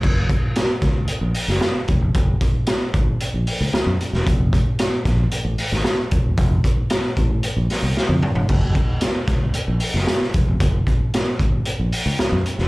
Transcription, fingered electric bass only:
0.03 0.34 F#1 loud
0.82 1.03 C#2 medium
1.09 muted fingered electric bass stroke soft
1.21 1.32 A#1 medium
1.48 1.59 F#1 medium
1.89 1.99 F1 medium
2.01 2.12 F1 loud
2.15 2.35 F#1 loud
2.54 muted fingered electric bass stroke soft
2.94 3.14 G#1 medium
3.34 3.44 A#1 medium
3.61 3.71 C#2 medium
3.86 3.97 F#2 loud
4.13 4.23 E1 loud
4.26 4.57 F1 loud
5.05 5.26 A#1 medium
5.32 muted fingered electric bass stroke soft
5.45 5.55 A1 medium
5.72 5.82 G#1 medium
6.12 6.22 F1 loud
6.24 6.35 E1 medium
6.38 6.58 F1 loud
6.77 muted fingered electric bass stroke medium
7.17 7.38 A1 medium
7.57 7.67 A#1 medium
7.82 7.93 C2 medium
8.09 8.19 F2 loud
8.35 8.46 F1 medium
8.49 8.80 F#1 loud
9.28 9.48 C#2 medium
9.54 muted fingered electric bass stroke soft
9.68 9.78 A#1 medium
9.94 10.04 F#1 loud
10.34 10.44 F1 medium
10.47 10.58 F1 medium
10.60 10.81 F#1 loud
11.00 muted fingered electric bass stroke soft
11.39 11.60 G#1 medium
11.79 11.90 A#1 medium
12.06 12.16 C#2 medium
12.32 12.42 F#2 loud
12.59 12.67 E1 medium

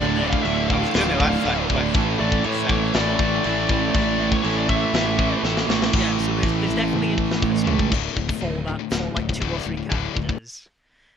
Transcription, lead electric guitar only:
0.00 0.33 D5 loud
0.30 0.45 F5 loud
0.42 0.69 E5 loud
0.68 1.65 F5 medium
2.20 2.45 D5 loud
2.45 2.83 C#5 medium
2.84 2.94 C#5 medium
2.95 3.68 D5 loud
3.69 4.27 D5 loud
4.33 4.57 C#5 medium
4.57 4.68 D5 medium
4.70 5.39 E5 loud

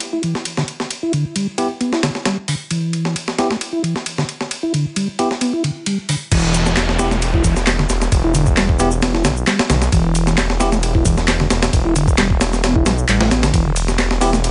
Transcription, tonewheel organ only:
0.13 0.22 E4 medium
0.23 0.34 E3 medium
0.58 0.63 D3 medium
1.03 1.12 E4 medium
1.13 1.25 D3 medium
1.36 1.47 G3 medium
1.81 1.92 B3 loud
1.93 2.02 E4 medium
2.03 2.10 D3 medium
2.26 2.37 G3 medium
2.48 2.55 D3 medium
2.71 3.15 E3 medium
3.50 3.56 A3 medium
3.73 3.82 E4 medium
3.83 3.94 E3 medium
4.18 4.24 D3 medium
4.63 4.73 E4 medium
4.74 4.85 D3 medium
4.96 5.08 G3 medium
5.41 5.53 B3 medium
5.53 5.63 E4 medium
5.64 5.70 D3 medium
5.87 5.98 G3 medium
6.09 6.16 D3 medium
6.32 6.76 E3 medium
7.11 7.17 A3 medium
7.34 7.43 E4 medium
7.44 7.55 E3 medium
7.79 7.85 D3 medium
8.24 8.34 E4 medium
8.34 8.46 D3 loud
8.57 8.69 G3 medium
9.02 9.14 B3 loud
9.14 9.24 E4 medium
9.24 9.31 D3 medium
9.47 9.59 G3 medium
9.69 9.76 D3 medium
9.92 10.37 E3 medium
10.72 10.78 A3 medium
10.95 11.04 E4 medium
11.05 11.16 E3 medium
11.40 11.46 D3 medium
11.85 11.95 E4 medium
11.96 12.07 D3 loud
12.18 12.30 G3 medium
12.63 12.75 B3 loud
12.76 12.85 E4 medium
12.86 12.93 G3 medium
13.09 13.19 G3 medium
13.21 13.30 A3 medium
13.31 13.42 B3 loud
13.43 13.53 D3 loud
13.54 13.65 E3 medium
13.66 13.71 D3 medium
14.33 14.39 A3 medium

